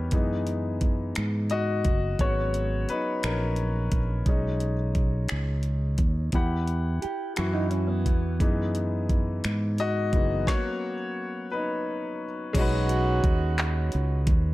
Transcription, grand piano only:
0.00 0.14 G3 soft
0.00 0.14 B3 soft
0.00 0.14 D#4 medium
0.00 0.15 E4 medium
0.00 0.14 F#4 soft
0.00 0.15 G4 medium
0.00 0.14 A#4 medium
0.00 0.14 B4 medium
0.00 0.14 C#5 medium
0.12 1.12 E3 soft
0.12 1.12 G#3 soft
0.12 1.13 B3 soft
0.12 1.13 D#4 soft
1.51 2.16 F#4 medium
1.51 2.22 D#5 medium
2.21 4.23 F#3 soft
2.21 4.23 G#3 soft
2.21 4.23 B3 soft
2.21 3.24 C#4 soft
2.21 2.86 F#4 medium
2.21 2.85 C#5 medium
2.90 2.98 D#4 medium
2.90 2.97 B4 medium
3.25 3.98 C#4 soft
3.25 3.97 A#4 medium
4.28 4.73 G#3 soft
4.28 4.73 C#4 soft
4.28 4.74 D#4 medium
6.34 7.37 E4 soft
6.34 8.37 G4 soft
6.34 8.37 F#5 soft
7.38 7.68 E3 soft
7.38 7.69 E4 soft
7.38 7.69 F#4 soft
8.40 10.12 E3 soft
8.40 10.13 G#3 soft
8.40 10.13 B3 soft
8.40 10.13 D#4 soft
9.80 10.44 F#4 medium
9.80 10.50 D#5 loud
10.14 10.44 E3 soft
10.14 10.45 G#3 soft
10.14 10.45 B3 soft
10.14 10.45 D#4 soft
10.47 10.93 F#3 soft
10.47 10.94 A#3 soft
10.47 10.94 B3 soft
10.47 10.94 C#4 soft
10.47 11.47 F#4 medium
10.47 11.47 C#5 medium
11.51 12.26 D#4 medium
11.51 12.25 B4 medium
12.53 14.54 G#3 medium
12.53 14.54 C#4 medium
12.53 14.54 D#4 medium
12.59 14.54 F#4 medium
12.59 14.54 B4 medium

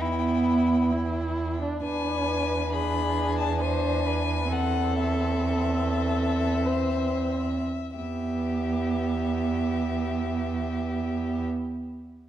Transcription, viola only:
0.02 0.93 B3 soft
0.92 1.61 E4 soft
1.62 1.84 D4 soft
1.84 2.68 D4 soft
2.72 3.59 D4 soft
3.61 4.51 D4 soft
4.54 7.63 C4 soft
7.99 11.45 B3 soft

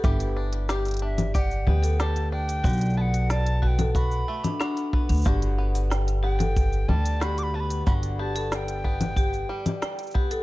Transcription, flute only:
1.03 1.33 E5 medium
1.35 1.69 F#5 medium
1.68 2.01 G5 loud
2.00 2.32 A5 medium
2.32 2.99 G5 loud
2.97 3.32 F#5 loud
2.97 3.02 A5 medium
3.30 3.63 A5 loud
3.63 3.69 A5 medium
3.67 3.94 G5 medium
3.95 4.89 B5 loud
6.24 6.90 G5 loud
6.89 7.23 A5 loud
7.22 7.40 B5 loud
7.39 7.44 D6 loud
7.43 7.57 B5 loud
7.56 7.61 A5 loud
7.60 7.85 B5 loud
7.86 7.93 B5 loud
8.19 8.52 A5 medium
8.52 10.15 G5 loud
8.52 8.56 A5 loud

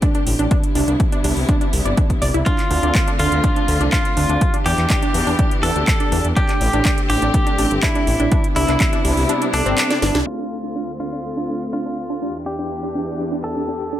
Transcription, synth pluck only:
0.02 0.10 D4 medium
0.15 0.20 D4 medium
0.39 0.47 D4 medium
0.51 0.56 D4 medium
0.75 0.84 D4 medium
0.88 0.93 D4 medium
1.12 1.20 D4 medium
1.24 1.29 D4 medium
1.49 1.57 D4 medium
1.61 1.66 D4 medium
1.85 1.97 D5 medium
1.98 2.02 D4 medium
2.22 2.34 D5 loud
2.34 2.42 E4 medium
2.46 2.54 D4 medium
2.71 2.76 D4 medium
2.83 2.91 D4 medium
3.07 3.12 D4 medium
3.19 3.27 D4 medium
3.44 3.49 D4 medium
3.56 3.64 D4 medium
3.81 3.85 D4 medium
3.93 4.01 D4 medium
4.17 4.22 D4 medium
4.29 4.37 D4 medium
4.54 4.58 D4 medium
4.66 4.74 D4 medium
4.90 4.95 D4 medium
5.03 5.10 D4 medium
5.27 5.32 D4 medium
5.39 5.47 D4 medium
5.63 5.68 D4 medium
5.76 5.83 D4 medium
6.00 6.05 D4 medium
6.12 6.20 D4 medium
6.37 6.41 D4 medium
6.49 6.57 D4 medium
6.73 6.78 D4 medium
6.85 6.93 D4 medium
7.10 7.15 D4 medium
7.22 7.30 D4 medium
7.47 7.51 D4 medium
7.59 7.67 D4 medium
7.83 7.88 D4 medium
7.95 8.03 D4 medium
8.20 8.24 D4 medium
8.32 8.40 D4 medium
8.56 8.61 D4 medium
8.69 8.76 D4 medium
8.93 8.97 D4 medium
9.05 9.13 D4 medium
9.29 9.34 D4 medium
9.42 9.49 D4 medium
9.54 9.66 A4 medium
9.66 9.74 C4 loud
9.78 9.89 D5 medium
9.90 9.98 D5 medium
10.02 10.14 D4 medium
10.15 10.20 D4 medium
10.27 10.32 D4 medium
10.39 10.47 D4 medium
10.64 10.68 D4 medium
10.76 10.84 D4 medium
11.00 11.05 D4 medium
11.13 11.20 D4 medium
11.37 11.42 D4 medium
11.49 11.57 D4 medium
11.73 11.78 D4 medium
11.86 11.93 D4 medium
12.10 12.15 D4 medium
12.22 12.30 D4 medium
12.46 12.51 D4 medium
12.59 12.66 D4 medium
12.83 12.88 D4 medium
12.95 13.03 D4 medium
13.20 13.24 D4 medium
13.32 13.40 D4 medium
13.56 13.61 D4 medium
13.68 13.76 D4 medium
13.93 13.98 D4 medium

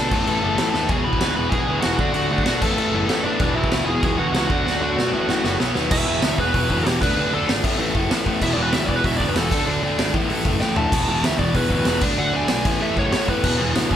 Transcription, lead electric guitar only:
0.00 0.70 A4 medium
0.00 0.69 A5 loud
0.70 0.88 A4 medium
0.70 0.88 A5 loud
0.89 1.05 G#4 medium
0.89 1.05 G#5 loud
1.04 1.35 B4 medium
1.04 1.34 B5 loud
1.36 1.51 B4 medium
1.36 1.52 B5 loud
1.50 1.81 G#4 medium
1.50 1.80 G#5 loud
1.81 2.13 F#4 medium
1.81 2.11 F#5 medium
2.13 2.45 F#4 medium
2.13 2.43 F#5 loud
2.44 2.61 F#4 medium
2.44 2.61 F#5 loud
2.61 3.22 A4 medium
2.61 3.26 A5 loud
3.23 3.54 D4 medium
3.23 3.57 D5 loud
3.55 3.86 E4 medium
3.55 3.85 E5 loud
3.86 4.17 G#4 medium
3.86 4.18 G#5 loud
4.18 4.34 F#4 medium
4.18 4.32 F#5 medium
4.33 5.56 F#4 medium
4.33 5.55 F#5 medium
5.92 6.37 E5 medium
6.40 6.88 B4 medium
6.88 7.02 G4 medium
7.02 7.32 B4 medium
7.34 7.49 A4 loud
8.43 8.53 E5 loud
8.53 8.63 D5 medium
8.62 8.73 B4 medium
8.74 8.86 E5 loud
8.86 8.95 D5 medium
8.96 9.05 B4 medium
9.06 9.15 E5 loud
9.18 9.28 D5 loud
9.28 9.37 B4 loud
9.37 9.67 A4 loud
10.61 10.77 G5 medium
10.77 11.23 A5 loud
11.25 11.39 E5 medium
11.39 11.55 D5 loud
11.55 11.70 B4 loud
11.72 12.02 B4 loud
12.19 12.34 F#5 loud
12.36 12.80 G#5 loud
12.82 12.97 E5 loud
12.99 13.12 C#5 medium
13.13 13.28 C#5 loud
13.29 13.59 B4 loud

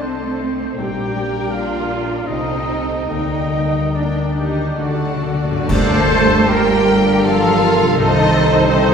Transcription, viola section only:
0.03 0.79 C4 medium
0.79 1.52 G4 medium
1.52 2.28 F4 medium
2.27 3.08 D#4 medium
3.10 3.94 D#4 medium
3.96 5.23 D4 medium
5.70 6.07 D5 medium
6.11 6.48 C5 loud
6.50 6.87 A#4 loud
6.87 7.24 A4 medium
7.25 7.99 A#4 loud
8.00 8.93 C5 loud

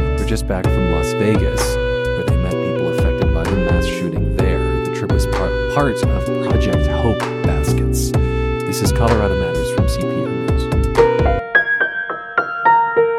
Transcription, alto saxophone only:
0.00 0.41 A4 loud
0.66 1.38 A4 loud
1.36 2.31 B4 loud
2.30 2.78 C#5 loud
2.77 3.46 B4 loud
3.47 4.12 C5 loud
4.40 5.06 A4 loud
5.11 6.06 B4 loud
6.05 6.53 C#5 loud
6.52 7.23 D5 loud
7.22 7.91 A4 loud
8.15 8.88 A4 loud
8.86 9.81 B4 loud
9.80 10.28 C#5 medium
10.27 10.96 A4 medium
10.97 11.39 B4 medium

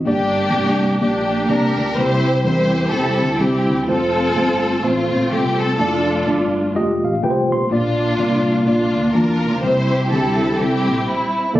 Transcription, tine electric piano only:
0.06 0.79 G2 medium
0.06 0.44 A#3 medium
0.06 0.45 D4 medium
0.06 0.45 G4 medium
0.06 0.45 D5 medium
0.53 0.92 A#3 medium
0.53 0.92 D4 medium
0.53 0.93 G4 medium
0.53 0.93 D5 medium
1.01 1.40 A#3 medium
1.01 1.40 D4 medium
1.01 1.40 G4 medium
1.01 1.41 D5 medium
1.49 1.56 A3 soft
1.49 1.88 D4 medium
1.49 1.88 G4 medium
1.49 1.88 D5 medium
1.54 1.90 A#3 medium
1.97 2.70 C3 medium
1.97 2.35 G3 medium
1.97 2.36 C4 medium
1.97 2.36 E4 medium
1.97 2.36 C5 medium
2.44 2.83 G3 medium
2.44 2.83 C4 medium
2.44 2.52 D4 soft
2.44 2.84 A#4 medium
2.51 2.86 E4 medium
2.92 3.31 G3 medium
2.92 3.31 C4 medium
2.92 3.00 D#4 medium
2.92 3.31 C5 medium
2.99 3.34 E4 medium
3.39 3.78 G3 medium
3.39 3.79 C4 medium
3.39 3.48 D4 soft
3.39 3.79 G4 medium
3.46 3.82 E4 medium
3.87 4.26 A3 medium
3.87 4.26 C4 medium
3.87 4.27 F4 medium
3.87 4.27 C5 medium
4.35 4.74 A3 medium
4.35 4.74 C4 medium
4.35 4.74 F4 medium
4.35 4.75 C5 medium
4.83 5.22 A3 medium
4.83 5.22 C4 medium
4.83 5.22 F4 medium
4.83 5.22 C5 medium
5.31 5.70 A3 medium
5.31 5.70 C4 medium
5.31 5.70 F4 medium
5.31 5.70 A4 medium
5.79 6.18 A3 medium
5.79 6.18 D4 medium
5.79 5.87 E4 soft
5.79 6.19 D5 medium
5.86 6.21 F4 medium
6.26 6.65 A3 medium
6.26 6.66 D4 medium
6.26 6.66 F4 medium
6.26 6.66 D5 medium
6.74 6.82 G#3 medium
6.74 7.13 F4 medium
6.74 7.14 G4 medium
6.74 7.14 D#5 loud
6.80 7.16 A3 medium
7.05 7.22 F5 medium
7.23 7.61 A3 medium
7.23 7.62 F4 medium
7.23 7.62 G4 medium
7.23 7.31 B4 medium
7.23 7.50 G5 medium
7.30 7.65 C5 medium
7.52 7.70 C6 medium
7.70 8.44 A#2 medium
7.70 8.09 A#3 medium
7.70 8.10 D4 medium
7.70 8.10 F4 medium
7.70 8.10 D5 medium
8.18 8.57 A#3 medium
8.18 8.57 D4 medium
8.18 8.58 F4 medium
8.18 8.58 D5 medium
8.66 9.05 A#3 medium
8.66 9.05 D4 medium
8.66 9.06 F4 medium
8.66 9.06 D5 medium
9.14 9.53 A#3 medium
9.14 9.53 D4 medium
9.14 9.54 F4 medium
9.14 9.54 A5 medium
9.63 10.36 C3 medium
9.63 10.01 G3 medium
9.63 10.01 C4 medium
9.63 10.02 E4 medium
9.63 10.02 C5 medium
10.10 10.49 G3 medium
10.10 10.49 C4 medium
10.10 10.50 E4 medium
10.10 10.50 G4 medium
10.58 10.97 G3 medium
10.58 10.97 C4 medium
10.58 10.98 E4 medium
10.58 10.98 A4 medium
11.54 11.60 C3 medium
11.54 11.60 A#3 medium
11.54 11.60 E4 medium
11.54 11.60 A4 medium
11.54 11.60 D5 loud

